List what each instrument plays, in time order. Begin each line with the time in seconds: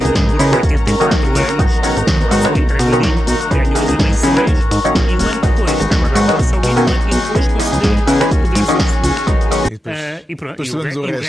Already playing: string section A#4 A#5
0.04 analog synth bass C#2, clean electric guitar B3 D#4 G#4, closed hi-hat, shaker
0.15 analog synth bass G#2, clean electric guitar E3 B3 D#4 G#4, kick, snare, closed hi-hat, shaker
0.28 clean electric guitar B3 D#4 G#4, closed hi-hat, shaker
0.38 analog synth bass C#3, clean electric guitar E3 B3 D#4 G#4, clav E3 G#3 B3 C#4 E4, open hi-hat, shaker
0.52 clav E3 G#3 B3 C#4 E4, finger snap, shaker
0.63 analog synth bass D#2, clean electric guitar A#3 C#4 F#4, kick, closed hi-hat, shaker
0.76 analog synth bass G#2, clean electric guitar C#4 F#4, closed hi-hat, shaker
0.87 analog synth bass G#2, finger snap, open hi-hat, shaker
1.00 clav D#3 F#3 A#3 C#4 D#4, clean electric guitar C#4 F#4, closed hi-hat, shaker
1.11 clean electric guitar A#3 C#4 F#4, clav A#3 C#4 D#4, kick, snare, closed hi-hat, shaker
1.24 clean electric guitar C#4 F#4, closed hi-hat, shaker
1.35 analog synth bass C#2, clean electric guitar A#3 C#4 F#4, open hi-hat, shaker
1.48 clean electric guitar C#4 F#4, finger snap, closed hi-hat, shaker
1.59 analog synth bass G#1, clav D#3 F#3 G#3 B3 D#4, clean electric guitar F#3 B3 D#4 F#4, kick, closed hi-hat, shaker
1.73 closed hi-hat, shaker
1.83 clav D#3 F#3 G#3 B3 C#4, open hi-hat, shaker
1.96 analog synth bass G#1, clean electric guitar B3 D#4 F#4, closed hi-hat, shaker
2.07 analog synth bass D#2, clean electric guitar F#3 B3 D#4 F#4, kick, snare, closed hi-hat, shaker
2.21 closed hi-hat, shaker
2.31 analog synth bass G#2, clav D#3 F#3 G#3 B3 F#4, clean electric guitar F#3 B3 D#4 F#4, open hi-hat, shaker
2.44 clav D#3 F#3 G#3 B3 F#4, finger snap, closed hi-hat, shaker
2.55 analog synth bass B1, clean electric guitar F#3 A#3 D#4 F#4, kick, closed hi-hat, shaker
2.68 analog synth bass B2, clean electric guitar A#3 D#4 F#4, closed hi-hat, shaker
2.79 analog synth bass B2, finger snap, open hi-hat, shaker
2.92 clav D#3 F#3 A#3 B3 C#4, clean electric guitar A#3 D#4 F#4, closed hi-hat, shaker
3.03 clav D#3 F#3 A#3 D#4, clean electric guitar F#3 A#3 D#4 F#4, kick, snare, closed hi-hat, shaker
3.16 clean electric guitar A#3 D#4 F#4, closed hi-hat, shaker
3.27 analog synth bass B1, clean electric guitar F#3 A#3 D#4 F#4, open hi-hat, shaker
3.40 clean electric guitar A#3 D#4 F#4, closed hi-hat, shaker
3.51 analog synth bass C#2, clav E3 G#3 B3 C#4 D#4, clean electric guitar E3 B3 D#4 G#4, kick, closed hi-hat, shaker
3.65 closed hi-hat, shaker
3.75 clav E3 G#3 B3 C#4 D#4, open hi-hat, shaker
3.88 analog synth bass C#2, clean electric guitar B3 D#4 G#4, closed hi-hat, shaker
3.99 analog synth bass G#2, clean electric guitar E3 B3 D#4 G#4, kick, snare, closed hi-hat, shaker
4.13 closed hi-hat, shaker
4.23 analog synth bass C#3, clean electric guitar E3 B3 D#4 G#4, clav E3 G#3 B3 C#4 E4, open hi-hat, shaker
4.36 clav E3 G#3 B3 C#4 E4, finger snap, shaker
4.47 analog synth bass D#2, clean electric guitar A#3 C#4 F#4, kick, closed hi-hat, shaker
4.60 analog synth bass G#2, clean electric guitar C#4 F#4, closed hi-hat, shaker
4.71 analog synth bass G#2, finger snap, open hi-hat, shaker
4.85 analog synth bass A#1, clav D#3 F#3 A#3 C#4 D#4, closed hi-hat, shaker
4.95 analog synth bass A#1, clav F#3 A#3 C#4 D#4, clean electric guitar A#3 C#4 F#4, kick, snare, closed hi-hat, shaker
5.08 clean electric guitar C#4 F#4, closed hi-hat, shaker
5.18 analog synth bass D#1, clean electric guitar A#3 C#4 F#4, open hi-hat, shaker
5.32 clean electric guitar C#4 F#4, finger snap, closed hi-hat, shaker
5.43 analog synth bass G#1, clav D#3 F#3 G#3 B3 D#4, clean electric guitar F#3 B3 D#4 F#4, string section G#4 G#5, kick, closed hi-hat, ride, shaker
5.57 closed hi-hat, shaker
5.67 clav D#3 F#3 G#3 B3 C#4, open hi-hat, ride, shaker
5.80 analog synth bass G#1, clean electric guitar B3 D#4 F#4, closed hi-hat, shaker
5.91 analog synth bass D#2, clean electric guitar F#3 B3 D#4 F#4, kick, snare, closed hi-hat, ride, shaker
6.04 clean electric guitar B3 D#4 F#4, closed hi-hat, shaker
6.14 analog synth bass G#2, clav D#3 F#3 G#3 B3 F#4, clean electric guitar F#3 B3 D#4 F#4, open hi-hat, ride, shaker
6.28 clav D#3 F#3 G#3 B3 F#4, finger snap, shaker
6.39 analog synth bass B1, clean electric guitar F#3 A#3 D#4 F#4, kick, closed hi-hat, ride, shaker
6.52 analog synth bass B2, clean electric guitar A#3 D#4 F#4, closed hi-hat, shaker
6.63 analog synth bass B2, finger snap, open hi-hat, ride, shaker
6.76 clav D#3 F#3 A#3 B3 C#4, clean electric guitar A#3 D#4 F#4, closed hi-hat, shaker
6.87 clav D#3 F#3 A#3 D#4, clean electric guitar F#3 A#3 D#4 F#4, kick, snare, closed hi-hat, ride, shaker
7.00 clean electric guitar A#3 D#4 F#4, closed hi-hat, shaker
7.10 analog synth bass B1, clean electric guitar F#3 A#3 D#4 F#4, open hi-hat, ride, shaker
7.24 clean electric guitar A#3 D#4 F#4, closed hi-hat, shaker
7.35 analog synth bass C#2, clav E3 G#3 B3 C#4 D#4, clean electric guitar E3 B3 D#4 G#4, kick, closed hi-hat, ride, shaker
7.49 closed hi-hat, shaker
7.59 clav E3 G#3 B3 C#4 D#4, open hi-hat, ride, shaker
7.72 analog synth bass C#2, clean electric guitar B3 D#4 G#4, closed hi-hat, shaker
7.83 analog synth bass G#2, clean electric guitar E3 B3 D#4 G#4, kick, snare, closed hi-hat, ride, shaker
7.96 clean electric guitar B3 D#4 G#4, closed hi-hat, shaker
8.07 analog synth bass C#3, clean electric guitar E3 B3 D#4 G#4, clav E3 G#3 B3 C#4 E4, open hi-hat, ride, shaker
8.20 clav E3 G#3 B3 C#4 E4, finger snap, closed hi-hat, shaker
8.31 analog synth bass D#2, clean electric guitar A#3 C#4 F#4, kick, closed hi-hat, ride, shaker
8.44 analog synth bass G#2, clean electric guitar C#4 F#4, closed hi-hat, shaker
8.55 analog synth bass G#2, finger snap, open hi-hat, ride, shaker
8.68 clav D#3 F#3 A#3 C#4 D#4, clean electric guitar C#4 F#4, closed hi-hat, shaker
8.79 clav D#3 F#3 A#3 C#4 D#4, clean electric guitar A#3 C#4 F#4, kick, snare, closed hi-hat, ride, shaker
8.92 clean electric guitar C#4 F#4, closed hi-hat, shaker
9.03 analog synth bass C#2, clean electric guitar A#3 C#4 F#4, open hi-hat, ride, shaker
9.16 clean electric guitar C#4 F#4, finger snap, closed hi-hat, shaker
9.27 analog synth bass G#1, clav D#3 F#3 G#3 B3 D#4, clean electric guitar F#3 B3 D#4 F#4, kick, closed hi-hat, ride, shaker
9.41 closed hi-hat, shaker
9.51 clav D#3 F#3 G#3 B3 C#4, open hi-hat, ride, shaker
9.64 analog synth bass G#1, clean electric guitar D#4 F#4, closed hi-hat